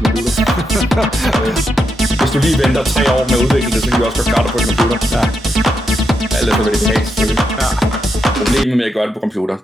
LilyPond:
<<
  \new Staff \with { instrumentName = "Acid bass" } { \time 4/4 \key a \minor \tempo 4 = 139 a16 b16 a16 a16 b16 a16 a16 b16 a16 a16 a16 g16 a16 a16 e'16 b16 | a16 a16 a16 a16 a16 a16 a16 a16 a16 a16 a16 a16 a16 a16 a16 a16 | a16 a16 a16 a16 a16 a16 a16 a16 a16 a16 a16 a16 a16 a16 a16 a16 | a16 a16 a16 a16 a16 a16 a16 a16 a16 a16 a16 a16 a16 a16 a16 a16 |
a16 a16 a16 a16 a16 a16 a16 a16 a16 a16 g16 a16 a16 c'16 a16 a16 | }
  \new Staff \with { instrumentName = "Analog synth bass" } { \clef bass \time 4/4 \key a \minor r8 g,,16 g,,16 r8 a,,16 a,,16 r8 a,,16 a,,16 r8 g,,16 g,,16 | r8 a,,16 a,,16 r8 c,16 c,16 r8 a,,16 a,,16 r8 a,,16 a,,16 | r8 g,,16 g,,16 r8 a,,16 a,,16 r8 a,,16 a,,16 r8 g,,16 g,,16 | r8 a,,16 a,,16 r8 c,16 c,16 r8 a,,16 a,,16 r8 a,,16 a,,16 |
r8 g,,16 g,,16 r8 a,,16 a,,16 r8 a,,16 a,,16 r8 g,,16 g,,16 | }
  \new DrumStaff \with { instrumentName = "Drums" } \drummode { \time 4/4 <hh bd>16 hho16 hho16 hh16 <hc hh bd>16 hh16 hho16 hh16 <hh bd>16 <hc hh>16 hho16 hh16 <hc hh bd>16 hh16 hho16 hh16 | <hh bd cymr>16 hh16 <hho cymr>16 hh16 <hc hh bd>16 hh16 <hho cymr>16 hh16 <hh bd cymr>16 hh16 <hho cymr>16 hh16 <hc hh bd cymr>16 hh16 <hho cymr>16 hh16 | <hh bd cymr>16 hho16 <hho cymr>16 hh16 <hc hh bd cymr>16 hh16 <hho cymr>16 hh16 <hh bd cymr>16 <hc hh>16 <hho cymr>16 hh16 <hc hh bd cymr>16 hh16 <hho cymr>16 hh16 | <hh bd cymr>16 hh16 <hho cymr>16 hh16 <hc hh bd cymr>16 hh16 <hho cymr>16 hh16 <hh bd cymr>16 hh16 <hho cymr>16 hh16 <hc hh bd cymr>16 hh16 <hho cymr>16 hh16 |
<hh bd cymr>16 hho16 <hho cymr>16 hh16 <hc hh bd cymr>16 hh16 <hho cymr>16 hh16 <hh bd cymr>16 <hc hh>16 <hho cymr>16 hh16 <hc hh bd cymr>16 <hh sn>16 <hho cymr sn>16 <hh sn>16 | }
>>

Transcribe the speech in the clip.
computer. øh, hvis du lige venter tre år med at udvikle det, så kan vi også godt klare det på en computer. Ja. Alt efter, hvad det vil have, selvfølgelig. Ja. Problemet med at gøre det på computer.